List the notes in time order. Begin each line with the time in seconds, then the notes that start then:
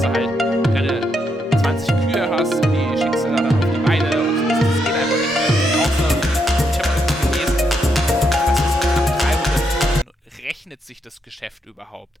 Already playing: A#3 G4 C#5
0.03 F5
0.15 A#4
0.40 F5
0.64 F4, mid tom
0.89 F4
1.03 F4
1.14 D#5
1.52 F5, mid tom
1.64 A#4
1.88 A#3 D#4 C5 F5, mid tom, riser
2.14 F4 D#5
2.38 F4
2.52 F4
2.63 A#4 D#5, mid tom
3.01 F5
3.13 A#4
3.37 F5
3.50 mid tom
3.62 F4
3.87 F4 A#4, mid tom
4.00 F4
4.12 D#5
4.50 F5
4.61 A#4, mid tom
4.86 F5
5.11 C5
5.36 F5
5.49 F4, mid tom
5.60 C5
5.74 D#4
5.85 C#2 F4 C5 C#5, clap, riser, muted conga, cabasa
5.98 F4, high conga, cabasa
6.10 D#5, low conga, cabasa
6.23 C#2, clap, muted conga, high conga, cabasa
6.35 F5, cabasa
6.48 C#2 F5, clap, cabasa
6.58 A#4, muted conga, high conga, cabasa
6.73 cabasa
6.84 C#2 D#5 F5, clap, cabasa
6.97 muted conga, cabasa
7.09 F4, clap, high conga, cabasa
7.22 C#2, low conga, cabasa
7.34 F4, clap, cabasa
7.47 G#1 F4, muted conga, high conga, cabasa
7.59 C#5 D#5, cabasa
7.72 clap, cabasa
7.83 C#2 D#5, muted conga, low conga, cabasa
7.96 F5, clap, high conga, cabasa
8.08 A#4 F5, low conga, cabasa
8.21 C#2, muted conga, high conga, cabasa
8.32 F5 G#5, clap, cabasa
8.46 C#2, cabasa
8.57 F4, clap, muted conga, high conga, cabasa
8.71 cabasa
8.82 C#2 F4 F5, clap, cabasa
8.96 F4, muted conga, cabasa
9.07 D#5, high conga, cabasa
9.20 C#2, clap, cabasa
9.32 cabasa
9.45 G#1 F5, clap, muted conga, cabasa
9.56 A#4 C5, high conga, cabasa
9.70 cabasa
9.82 F1 G#3 D#5 F5, clap, muted conga, cabasa
9.95 high conga, cabasa